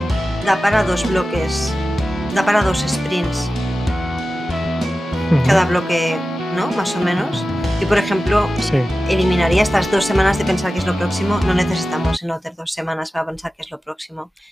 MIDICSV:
0, 0, Header, 1, 6, 480
1, 0, Start_track
1, 0, Key_signature, 3, "major"
1, 0, Tempo, 628931
1, 73, Time_signature, 6, 3, 24, 8
1, 9294, End_track
2, 0, Start_track
2, 0, Title_t, "Trumpet"
2, 0, Program_c, 0, 56
2, 0, Note_on_c, 0, 72, 84
2, 78, Note_on_c, 0, 76, 86
2, 90, Note_off_c, 0, 72, 0
2, 308, Note_off_c, 0, 76, 0
2, 327, Note_on_c, 0, 75, 93
2, 570, Note_on_c, 0, 74, 98
2, 581, Note_off_c, 0, 75, 0
2, 804, Note_on_c, 0, 69, 90
2, 816, Note_off_c, 0, 74, 0
2, 1048, Note_on_c, 0, 67, 98
2, 1059, Note_off_c, 0, 69, 0
2, 1282, Note_on_c, 0, 69, 90
2, 1293, Note_off_c, 0, 67, 0
2, 1511, Note_off_c, 0, 69, 0
2, 1528, Note_on_c, 0, 64, 91
2, 1754, Note_off_c, 0, 64, 0
2, 1763, Note_on_c, 0, 62, 86
2, 1991, Note_off_c, 0, 62, 0
2, 2010, Note_on_c, 0, 60, 97
2, 2251, Note_on_c, 0, 62, 97
2, 2263, Note_off_c, 0, 60, 0
2, 2615, Note_off_c, 0, 62, 0
2, 2972, Note_on_c, 0, 78, 95
2, 3429, Note_off_c, 0, 78, 0
2, 3445, Note_on_c, 0, 76, 100
2, 3689, Note_on_c, 0, 73, 85
2, 3701, Note_off_c, 0, 76, 0
2, 3926, Note_on_c, 0, 71, 98
2, 3938, Note_off_c, 0, 73, 0
2, 4166, Note_on_c, 0, 66, 96
2, 4178, Note_off_c, 0, 71, 0
2, 4407, Note_on_c, 0, 64, 92
2, 4418, Note_off_c, 0, 66, 0
2, 4633, Note_off_c, 0, 64, 0
2, 4647, Note_on_c, 0, 61, 91
2, 4868, Note_off_c, 0, 61, 0
2, 4873, Note_on_c, 0, 66, 92
2, 5116, Note_on_c, 0, 68, 99
2, 5128, Note_off_c, 0, 66, 0
2, 5362, Note_on_c, 0, 66, 87
2, 5373, Note_off_c, 0, 68, 0
2, 5592, Note_on_c, 0, 64, 90
2, 5604, Note_off_c, 0, 66, 0
2, 6063, Note_off_c, 0, 64, 0
2, 6067, Note_on_c, 0, 64, 88
2, 6293, Note_off_c, 0, 64, 0
2, 6314, Note_on_c, 0, 68, 103
2, 6537, Note_off_c, 0, 68, 0
2, 6552, Note_on_c, 0, 66, 96
2, 6776, Note_off_c, 0, 66, 0
2, 6787, Note_on_c, 0, 64, 93
2, 7026, Note_on_c, 0, 69, 109
2, 7037, Note_off_c, 0, 64, 0
2, 7269, Note_off_c, 0, 69, 0
2, 7274, Note_on_c, 0, 69, 110
2, 8203, Note_off_c, 0, 69, 0
2, 8717, Note_on_c, 0, 68, 111
2, 8938, Note_off_c, 0, 68, 0
2, 8945, Note_on_c, 0, 66, 96
2, 9172, Note_off_c, 0, 66, 0
2, 9191, Note_on_c, 0, 68, 102
2, 9294, Note_off_c, 0, 68, 0
2, 9294, End_track
3, 0, Start_track
3, 0, Title_t, "Clean electric guitar"
3, 0, Program_c, 1, 27
3, 0, Note_on_c, 1, 59, 75
3, 307, Note_off_c, 1, 59, 0
3, 1031, Note_on_c, 1, 64, 76
3, 1264, Note_on_c, 1, 52, 71
3, 1507, Note_off_c, 1, 52, 0
3, 1510, Note_on_c, 1, 54, 78
3, 1512, Note_off_c, 1, 64, 0
3, 1749, Note_on_c, 1, 59, 68
3, 1980, Note_off_c, 1, 54, 0
3, 1989, Note_on_c, 1, 54, 72
3, 2472, Note_on_c, 1, 69, 83
3, 2710, Note_off_c, 1, 59, 0
3, 2713, Note_on_c, 1, 59, 69
3, 2952, Note_off_c, 1, 54, 0
3, 2953, Note_off_c, 1, 69, 0
3, 3195, Note_off_c, 1, 59, 0
3, 3913, Note_on_c, 1, 68, 81
3, 4393, Note_off_c, 1, 68, 0
3, 4639, Note_on_c, 1, 59, 70
3, 5350, Note_on_c, 1, 69, 75
3, 5580, Note_off_c, 1, 59, 0
3, 5590, Note_on_c, 1, 59, 69
3, 5831, Note_off_c, 1, 59, 0
3, 5832, Note_off_c, 1, 69, 0
3, 6782, Note_on_c, 1, 69, 74
3, 7263, Note_on_c, 1, 54, 73
3, 7267, Note_off_c, 1, 69, 0
3, 7506, Note_on_c, 1, 59, 70
3, 7735, Note_off_c, 1, 54, 0
3, 7744, Note_on_c, 1, 54, 76
3, 8222, Note_on_c, 1, 69, 84
3, 8465, Note_off_c, 1, 59, 0
3, 8468, Note_on_c, 1, 59, 76
3, 8707, Note_off_c, 1, 54, 0
3, 8707, Note_off_c, 1, 69, 0
3, 8943, Note_off_c, 1, 59, 0
3, 9294, End_track
4, 0, Start_track
4, 0, Title_t, "Overdriven electric guitar"
4, 0, Program_c, 2, 29
4, 62, Note_on_c, 2, 45, 91
4, 65, Note_on_c, 2, 52, 100
4, 70, Note_on_c, 2, 57, 94
4, 72, Note_on_c, 2, 59, 101
4, 77, Note_on_c, 2, 69, 106
4, 302, Note_off_c, 2, 69, 0
4, 305, Note_on_c, 2, 69, 78
4, 311, Note_off_c, 2, 59, 0
4, 314, Note_on_c, 2, 59, 72
4, 318, Note_off_c, 2, 57, 0
4, 321, Note_on_c, 2, 57, 61
4, 539, Note_off_c, 2, 52, 0
4, 548, Note_off_c, 2, 45, 0
4, 548, Note_on_c, 2, 52, 83
4, 550, Note_off_c, 2, 57, 0
4, 553, Note_off_c, 2, 59, 0
4, 553, Note_on_c, 2, 57, 83
4, 556, Note_on_c, 2, 59, 89
4, 558, Note_off_c, 2, 69, 0
4, 561, Note_on_c, 2, 69, 95
4, 776, Note_off_c, 2, 69, 0
4, 785, Note_on_c, 2, 69, 78
4, 792, Note_off_c, 2, 57, 0
4, 792, Note_off_c, 2, 59, 0
4, 795, Note_on_c, 2, 59, 69
4, 801, Note_on_c, 2, 57, 58
4, 1022, Note_off_c, 2, 52, 0
4, 1027, Note_off_c, 2, 57, 0
4, 1031, Note_on_c, 2, 52, 82
4, 1037, Note_on_c, 2, 57, 74
4, 1038, Note_off_c, 2, 69, 0
4, 1042, Note_off_c, 2, 59, 0
4, 1045, Note_on_c, 2, 59, 72
4, 1047, Note_on_c, 2, 69, 88
4, 1264, Note_off_c, 2, 69, 0
4, 1274, Note_on_c, 2, 69, 72
4, 1279, Note_off_c, 2, 59, 0
4, 1282, Note_off_c, 2, 57, 0
4, 1282, Note_on_c, 2, 59, 73
4, 1291, Note_on_c, 2, 57, 61
4, 1498, Note_off_c, 2, 52, 0
4, 1499, Note_off_c, 2, 69, 0
4, 1503, Note_off_c, 2, 57, 0
4, 1508, Note_on_c, 2, 50, 96
4, 1512, Note_on_c, 2, 57, 94
4, 1515, Note_off_c, 2, 59, 0
4, 1518, Note_on_c, 2, 62, 101
4, 1521, Note_on_c, 2, 66, 95
4, 1742, Note_off_c, 2, 66, 0
4, 1749, Note_off_c, 2, 62, 0
4, 1751, Note_on_c, 2, 66, 75
4, 1757, Note_off_c, 2, 57, 0
4, 1758, Note_on_c, 2, 62, 67
4, 1766, Note_on_c, 2, 57, 60
4, 1975, Note_off_c, 2, 50, 0
4, 1980, Note_off_c, 2, 57, 0
4, 1984, Note_on_c, 2, 50, 86
4, 1986, Note_off_c, 2, 62, 0
4, 1989, Note_off_c, 2, 66, 0
4, 1989, Note_on_c, 2, 57, 86
4, 1995, Note_on_c, 2, 62, 91
4, 1998, Note_on_c, 2, 66, 91
4, 2221, Note_off_c, 2, 66, 0
4, 2231, Note_off_c, 2, 62, 0
4, 2231, Note_on_c, 2, 66, 81
4, 2239, Note_off_c, 2, 57, 0
4, 2240, Note_on_c, 2, 62, 74
4, 2248, Note_on_c, 2, 57, 63
4, 2463, Note_off_c, 2, 50, 0
4, 2469, Note_off_c, 2, 57, 0
4, 2473, Note_off_c, 2, 62, 0
4, 2473, Note_on_c, 2, 50, 78
4, 2478, Note_off_c, 2, 66, 0
4, 2478, Note_on_c, 2, 57, 83
4, 2483, Note_on_c, 2, 62, 80
4, 2487, Note_on_c, 2, 66, 88
4, 2700, Note_off_c, 2, 66, 0
4, 2709, Note_on_c, 2, 66, 80
4, 2710, Note_off_c, 2, 62, 0
4, 2716, Note_off_c, 2, 57, 0
4, 2719, Note_on_c, 2, 62, 73
4, 2725, Note_on_c, 2, 57, 60
4, 2937, Note_off_c, 2, 66, 0
4, 2939, Note_off_c, 2, 50, 0
4, 2942, Note_off_c, 2, 62, 0
4, 2945, Note_off_c, 2, 57, 0
4, 2954, Note_on_c, 2, 40, 107
4, 2958, Note_on_c, 2, 47, 91
4, 2962, Note_on_c, 2, 52, 107
4, 2966, Note_on_c, 2, 56, 98
4, 2966, Note_on_c, 2, 64, 100
4, 2969, Note_on_c, 2, 59, 103
4, 3184, Note_off_c, 2, 64, 0
4, 3187, Note_on_c, 2, 64, 76
4, 3189, Note_off_c, 2, 59, 0
4, 3191, Note_off_c, 2, 56, 0
4, 3192, Note_on_c, 2, 59, 70
4, 3200, Note_off_c, 2, 52, 0
4, 3200, Note_on_c, 2, 56, 64
4, 3203, Note_on_c, 2, 52, 64
4, 3422, Note_off_c, 2, 52, 0
4, 3422, Note_off_c, 2, 56, 0
4, 3426, Note_on_c, 2, 52, 84
4, 3431, Note_on_c, 2, 56, 91
4, 3434, Note_off_c, 2, 40, 0
4, 3435, Note_off_c, 2, 59, 0
4, 3436, Note_off_c, 2, 47, 0
4, 3438, Note_on_c, 2, 59, 92
4, 3439, Note_off_c, 2, 64, 0
4, 3442, Note_on_c, 2, 64, 86
4, 3669, Note_off_c, 2, 64, 0
4, 3671, Note_off_c, 2, 56, 0
4, 3672, Note_on_c, 2, 64, 75
4, 3674, Note_off_c, 2, 59, 0
4, 3677, Note_on_c, 2, 59, 80
4, 3680, Note_on_c, 2, 56, 71
4, 3683, Note_off_c, 2, 52, 0
4, 3686, Note_on_c, 2, 52, 60
4, 3905, Note_off_c, 2, 56, 0
4, 3907, Note_off_c, 2, 52, 0
4, 3910, Note_on_c, 2, 52, 81
4, 3914, Note_on_c, 2, 56, 80
4, 3919, Note_off_c, 2, 59, 0
4, 3922, Note_on_c, 2, 59, 76
4, 3925, Note_off_c, 2, 64, 0
4, 3928, Note_on_c, 2, 64, 86
4, 4153, Note_off_c, 2, 64, 0
4, 4155, Note_off_c, 2, 59, 0
4, 4156, Note_on_c, 2, 64, 70
4, 4157, Note_off_c, 2, 56, 0
4, 4158, Note_on_c, 2, 59, 76
4, 4166, Note_off_c, 2, 52, 0
4, 4166, Note_on_c, 2, 56, 68
4, 4169, Note_on_c, 2, 52, 62
4, 4386, Note_off_c, 2, 56, 0
4, 4388, Note_off_c, 2, 52, 0
4, 4388, Note_on_c, 2, 45, 94
4, 4391, Note_on_c, 2, 52, 93
4, 4398, Note_off_c, 2, 59, 0
4, 4398, Note_on_c, 2, 57, 95
4, 4401, Note_off_c, 2, 64, 0
4, 4401, Note_on_c, 2, 61, 106
4, 4404, Note_on_c, 2, 64, 104
4, 4620, Note_off_c, 2, 64, 0
4, 4628, Note_off_c, 2, 61, 0
4, 4629, Note_on_c, 2, 64, 72
4, 4635, Note_off_c, 2, 57, 0
4, 4637, Note_on_c, 2, 61, 70
4, 4644, Note_on_c, 2, 57, 65
4, 4861, Note_off_c, 2, 52, 0
4, 4868, Note_off_c, 2, 57, 0
4, 4870, Note_on_c, 2, 52, 82
4, 4871, Note_off_c, 2, 45, 0
4, 4874, Note_off_c, 2, 61, 0
4, 4877, Note_on_c, 2, 57, 80
4, 4878, Note_off_c, 2, 64, 0
4, 4883, Note_on_c, 2, 61, 93
4, 4887, Note_on_c, 2, 64, 99
4, 5099, Note_off_c, 2, 64, 0
4, 5108, Note_off_c, 2, 61, 0
4, 5108, Note_on_c, 2, 64, 79
4, 5115, Note_off_c, 2, 57, 0
4, 5117, Note_on_c, 2, 61, 72
4, 5125, Note_on_c, 2, 57, 63
4, 5333, Note_off_c, 2, 52, 0
4, 5342, Note_off_c, 2, 57, 0
4, 5342, Note_on_c, 2, 52, 73
4, 5348, Note_off_c, 2, 61, 0
4, 5349, Note_off_c, 2, 64, 0
4, 5351, Note_on_c, 2, 57, 73
4, 5357, Note_on_c, 2, 61, 85
4, 5358, Note_on_c, 2, 64, 84
4, 5579, Note_off_c, 2, 64, 0
4, 5586, Note_off_c, 2, 61, 0
4, 5589, Note_on_c, 2, 64, 82
4, 5594, Note_off_c, 2, 57, 0
4, 5595, Note_on_c, 2, 61, 73
4, 5603, Note_on_c, 2, 57, 70
4, 5813, Note_off_c, 2, 52, 0
4, 5816, Note_off_c, 2, 64, 0
4, 5820, Note_off_c, 2, 61, 0
4, 5824, Note_off_c, 2, 57, 0
4, 5826, Note_on_c, 2, 45, 96
4, 5832, Note_on_c, 2, 52, 97
4, 5836, Note_on_c, 2, 57, 106
4, 5837, Note_on_c, 2, 59, 95
4, 5841, Note_on_c, 2, 64, 105
4, 6055, Note_off_c, 2, 64, 0
4, 6065, Note_on_c, 2, 64, 80
4, 6069, Note_off_c, 2, 59, 0
4, 6072, Note_on_c, 2, 59, 66
4, 6076, Note_off_c, 2, 57, 0
4, 6079, Note_on_c, 2, 57, 63
4, 6293, Note_off_c, 2, 52, 0
4, 6303, Note_off_c, 2, 57, 0
4, 6303, Note_on_c, 2, 52, 88
4, 6306, Note_on_c, 2, 57, 80
4, 6308, Note_off_c, 2, 64, 0
4, 6310, Note_off_c, 2, 45, 0
4, 6313, Note_off_c, 2, 59, 0
4, 6316, Note_on_c, 2, 59, 94
4, 6317, Note_on_c, 2, 64, 98
4, 6534, Note_off_c, 2, 64, 0
4, 6543, Note_on_c, 2, 64, 82
4, 6547, Note_off_c, 2, 59, 0
4, 6548, Note_off_c, 2, 57, 0
4, 6551, Note_on_c, 2, 59, 71
4, 6558, Note_on_c, 2, 57, 71
4, 6769, Note_off_c, 2, 52, 0
4, 6776, Note_off_c, 2, 57, 0
4, 6779, Note_on_c, 2, 52, 77
4, 6785, Note_on_c, 2, 57, 81
4, 6786, Note_off_c, 2, 64, 0
4, 6788, Note_off_c, 2, 59, 0
4, 6791, Note_on_c, 2, 59, 81
4, 6795, Note_on_c, 2, 64, 79
4, 7009, Note_off_c, 2, 64, 0
4, 7018, Note_on_c, 2, 64, 77
4, 7024, Note_off_c, 2, 57, 0
4, 7026, Note_off_c, 2, 59, 0
4, 7029, Note_on_c, 2, 59, 72
4, 7033, Note_on_c, 2, 57, 69
4, 7251, Note_off_c, 2, 52, 0
4, 7251, Note_off_c, 2, 64, 0
4, 7257, Note_off_c, 2, 57, 0
4, 7259, Note_on_c, 2, 50, 90
4, 7266, Note_on_c, 2, 57, 93
4, 7267, Note_off_c, 2, 59, 0
4, 7270, Note_on_c, 2, 62, 98
4, 7275, Note_on_c, 2, 66, 99
4, 7500, Note_off_c, 2, 66, 0
4, 7508, Note_off_c, 2, 62, 0
4, 7510, Note_on_c, 2, 66, 83
4, 7516, Note_off_c, 2, 57, 0
4, 7517, Note_on_c, 2, 62, 65
4, 7525, Note_on_c, 2, 57, 59
4, 7731, Note_off_c, 2, 50, 0
4, 7740, Note_on_c, 2, 50, 88
4, 7741, Note_off_c, 2, 57, 0
4, 7743, Note_off_c, 2, 62, 0
4, 7748, Note_off_c, 2, 66, 0
4, 7750, Note_on_c, 2, 57, 91
4, 7752, Note_on_c, 2, 62, 85
4, 7757, Note_on_c, 2, 66, 90
4, 7980, Note_off_c, 2, 66, 0
4, 7988, Note_off_c, 2, 62, 0
4, 7990, Note_on_c, 2, 66, 75
4, 7994, Note_off_c, 2, 57, 0
4, 7997, Note_on_c, 2, 62, 74
4, 8003, Note_on_c, 2, 57, 63
4, 8222, Note_off_c, 2, 50, 0
4, 8224, Note_off_c, 2, 57, 0
4, 8231, Note_off_c, 2, 62, 0
4, 8231, Note_on_c, 2, 50, 74
4, 8233, Note_on_c, 2, 57, 80
4, 8236, Note_off_c, 2, 66, 0
4, 8241, Note_on_c, 2, 62, 85
4, 8245, Note_on_c, 2, 66, 90
4, 8463, Note_off_c, 2, 66, 0
4, 8473, Note_on_c, 2, 66, 76
4, 8474, Note_off_c, 2, 62, 0
4, 8479, Note_off_c, 2, 57, 0
4, 8483, Note_on_c, 2, 62, 67
4, 8488, Note_on_c, 2, 57, 70
4, 8697, Note_off_c, 2, 50, 0
4, 8698, Note_off_c, 2, 66, 0
4, 8703, Note_off_c, 2, 62, 0
4, 8706, Note_off_c, 2, 57, 0
4, 8709, Note_on_c, 2, 40, 98
4, 8715, Note_on_c, 2, 47, 99
4, 8720, Note_on_c, 2, 52, 108
4, 8722, Note_on_c, 2, 56, 97
4, 8724, Note_on_c, 2, 59, 100
4, 8726, Note_on_c, 2, 68, 107
4, 8937, Note_off_c, 2, 68, 0
4, 8946, Note_on_c, 2, 68, 79
4, 8948, Note_off_c, 2, 59, 0
4, 8949, Note_off_c, 2, 56, 0
4, 8951, Note_on_c, 2, 59, 66
4, 8954, Note_off_c, 2, 52, 0
4, 8958, Note_on_c, 2, 56, 71
4, 8963, Note_on_c, 2, 52, 61
4, 9178, Note_off_c, 2, 52, 0
4, 9186, Note_off_c, 2, 56, 0
4, 9187, Note_on_c, 2, 52, 81
4, 9191, Note_off_c, 2, 40, 0
4, 9194, Note_off_c, 2, 47, 0
4, 9195, Note_off_c, 2, 68, 0
4, 9195, Note_on_c, 2, 56, 92
4, 9197, Note_off_c, 2, 59, 0
4, 9200, Note_on_c, 2, 59, 88
4, 9204, Note_on_c, 2, 68, 102
4, 9294, Note_off_c, 2, 52, 0
4, 9294, Note_off_c, 2, 56, 0
4, 9294, Note_off_c, 2, 59, 0
4, 9294, Note_off_c, 2, 68, 0
4, 9294, End_track
5, 0, Start_track
5, 0, Title_t, "Picked electric bass"
5, 0, Program_c, 3, 34
5, 74, Note_on_c, 3, 33, 101
5, 299, Note_off_c, 3, 33, 0
5, 548, Note_on_c, 3, 33, 91
5, 663, Note_off_c, 3, 33, 0
5, 670, Note_on_c, 3, 33, 83
5, 897, Note_off_c, 3, 33, 0
5, 1026, Note_on_c, 3, 37, 89
5, 1481, Note_off_c, 3, 37, 0
5, 1513, Note_on_c, 3, 38, 110
5, 1739, Note_off_c, 3, 38, 0
5, 1994, Note_on_c, 3, 38, 89
5, 2107, Note_off_c, 3, 38, 0
5, 2113, Note_on_c, 3, 38, 86
5, 2339, Note_off_c, 3, 38, 0
5, 2467, Note_on_c, 3, 35, 89
5, 2921, Note_off_c, 3, 35, 0
5, 2953, Note_on_c, 3, 40, 109
5, 3179, Note_off_c, 3, 40, 0
5, 3428, Note_on_c, 3, 40, 94
5, 3543, Note_off_c, 3, 40, 0
5, 3552, Note_on_c, 3, 40, 87
5, 3779, Note_off_c, 3, 40, 0
5, 3910, Note_on_c, 3, 40, 93
5, 4363, Note_off_c, 3, 40, 0
5, 5828, Note_on_c, 3, 33, 107
5, 6056, Note_off_c, 3, 33, 0
5, 6305, Note_on_c, 3, 33, 93
5, 6422, Note_off_c, 3, 33, 0
5, 6431, Note_on_c, 3, 33, 88
5, 6657, Note_off_c, 3, 33, 0
5, 6787, Note_on_c, 3, 37, 86
5, 7241, Note_off_c, 3, 37, 0
5, 7268, Note_on_c, 3, 38, 99
5, 7496, Note_off_c, 3, 38, 0
5, 7748, Note_on_c, 3, 38, 90
5, 7863, Note_off_c, 3, 38, 0
5, 7869, Note_on_c, 3, 38, 88
5, 8096, Note_off_c, 3, 38, 0
5, 8229, Note_on_c, 3, 42, 91
5, 8682, Note_off_c, 3, 42, 0
5, 8709, Note_on_c, 3, 40, 108
5, 8936, Note_off_c, 3, 40, 0
5, 9193, Note_on_c, 3, 40, 100
5, 9294, Note_off_c, 3, 40, 0
5, 9294, End_track
6, 0, Start_track
6, 0, Title_t, "Drums"
6, 74, Note_on_c, 9, 36, 118
6, 75, Note_on_c, 9, 49, 106
6, 150, Note_off_c, 9, 36, 0
6, 151, Note_off_c, 9, 49, 0
6, 316, Note_on_c, 9, 51, 69
6, 392, Note_off_c, 9, 51, 0
6, 555, Note_on_c, 9, 51, 70
6, 631, Note_off_c, 9, 51, 0
6, 797, Note_on_c, 9, 38, 109
6, 797, Note_on_c, 9, 51, 95
6, 873, Note_off_c, 9, 51, 0
6, 874, Note_off_c, 9, 38, 0
6, 1036, Note_on_c, 9, 51, 74
6, 1112, Note_off_c, 9, 51, 0
6, 1274, Note_on_c, 9, 51, 79
6, 1350, Note_off_c, 9, 51, 0
6, 1513, Note_on_c, 9, 51, 106
6, 1514, Note_on_c, 9, 36, 123
6, 1589, Note_off_c, 9, 51, 0
6, 1590, Note_off_c, 9, 36, 0
6, 1754, Note_on_c, 9, 51, 76
6, 1831, Note_off_c, 9, 51, 0
6, 1994, Note_on_c, 9, 36, 76
6, 1994, Note_on_c, 9, 51, 82
6, 2070, Note_off_c, 9, 36, 0
6, 2070, Note_off_c, 9, 51, 0
6, 2232, Note_on_c, 9, 51, 106
6, 2233, Note_on_c, 9, 38, 114
6, 2309, Note_off_c, 9, 38, 0
6, 2309, Note_off_c, 9, 51, 0
6, 2472, Note_on_c, 9, 51, 81
6, 2548, Note_off_c, 9, 51, 0
6, 2715, Note_on_c, 9, 51, 86
6, 2791, Note_off_c, 9, 51, 0
6, 2953, Note_on_c, 9, 51, 109
6, 2955, Note_on_c, 9, 36, 122
6, 3029, Note_off_c, 9, 51, 0
6, 3032, Note_off_c, 9, 36, 0
6, 3191, Note_on_c, 9, 51, 78
6, 3268, Note_off_c, 9, 51, 0
6, 3435, Note_on_c, 9, 51, 80
6, 3512, Note_off_c, 9, 51, 0
6, 3673, Note_on_c, 9, 51, 102
6, 3674, Note_on_c, 9, 38, 107
6, 3749, Note_off_c, 9, 51, 0
6, 3750, Note_off_c, 9, 38, 0
6, 3917, Note_on_c, 9, 51, 75
6, 3993, Note_off_c, 9, 51, 0
6, 4154, Note_on_c, 9, 51, 80
6, 4230, Note_off_c, 9, 51, 0
6, 5116, Note_on_c, 9, 38, 62
6, 5192, Note_off_c, 9, 38, 0
6, 5239, Note_on_c, 9, 38, 61
6, 5315, Note_off_c, 9, 38, 0
6, 5358, Note_on_c, 9, 48, 85
6, 5434, Note_off_c, 9, 48, 0
6, 5474, Note_on_c, 9, 47, 79
6, 5550, Note_off_c, 9, 47, 0
6, 5594, Note_on_c, 9, 45, 101
6, 5670, Note_off_c, 9, 45, 0
6, 5717, Note_on_c, 9, 43, 97
6, 5793, Note_off_c, 9, 43, 0
6, 5832, Note_on_c, 9, 36, 118
6, 5835, Note_on_c, 9, 49, 119
6, 5908, Note_off_c, 9, 36, 0
6, 5911, Note_off_c, 9, 49, 0
6, 6077, Note_on_c, 9, 51, 86
6, 6153, Note_off_c, 9, 51, 0
6, 6309, Note_on_c, 9, 36, 83
6, 6312, Note_on_c, 9, 51, 85
6, 6385, Note_off_c, 9, 36, 0
6, 6388, Note_off_c, 9, 51, 0
6, 6550, Note_on_c, 9, 51, 110
6, 6551, Note_on_c, 9, 38, 106
6, 6626, Note_off_c, 9, 51, 0
6, 6627, Note_off_c, 9, 38, 0
6, 6789, Note_on_c, 9, 51, 83
6, 6865, Note_off_c, 9, 51, 0
6, 7029, Note_on_c, 9, 51, 82
6, 7106, Note_off_c, 9, 51, 0
6, 7270, Note_on_c, 9, 36, 113
6, 7274, Note_on_c, 9, 51, 118
6, 7346, Note_off_c, 9, 36, 0
6, 7350, Note_off_c, 9, 51, 0
6, 7510, Note_on_c, 9, 51, 76
6, 7586, Note_off_c, 9, 51, 0
6, 7750, Note_on_c, 9, 36, 85
6, 7750, Note_on_c, 9, 51, 84
6, 7826, Note_off_c, 9, 36, 0
6, 7826, Note_off_c, 9, 51, 0
6, 7988, Note_on_c, 9, 51, 97
6, 7989, Note_on_c, 9, 38, 114
6, 8065, Note_off_c, 9, 38, 0
6, 8065, Note_off_c, 9, 51, 0
6, 8232, Note_on_c, 9, 51, 78
6, 8308, Note_off_c, 9, 51, 0
6, 8474, Note_on_c, 9, 51, 78
6, 8550, Note_off_c, 9, 51, 0
6, 8713, Note_on_c, 9, 36, 114
6, 8713, Note_on_c, 9, 51, 104
6, 8789, Note_off_c, 9, 36, 0
6, 8789, Note_off_c, 9, 51, 0
6, 8952, Note_on_c, 9, 51, 82
6, 9028, Note_off_c, 9, 51, 0
6, 9195, Note_on_c, 9, 36, 83
6, 9196, Note_on_c, 9, 51, 80
6, 9271, Note_off_c, 9, 36, 0
6, 9272, Note_off_c, 9, 51, 0
6, 9294, End_track
0, 0, End_of_file